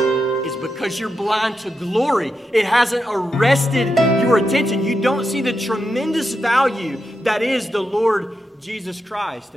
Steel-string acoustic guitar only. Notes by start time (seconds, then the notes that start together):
Already playing: C3 G4
3.33 C#3
3.75 F4
3.96 C3 G3 E4
4.02 G4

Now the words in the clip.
is because you're blind to glory. It hasn't arrested your attention. You don't see the tremendous value that is the Lord Jesus Christ.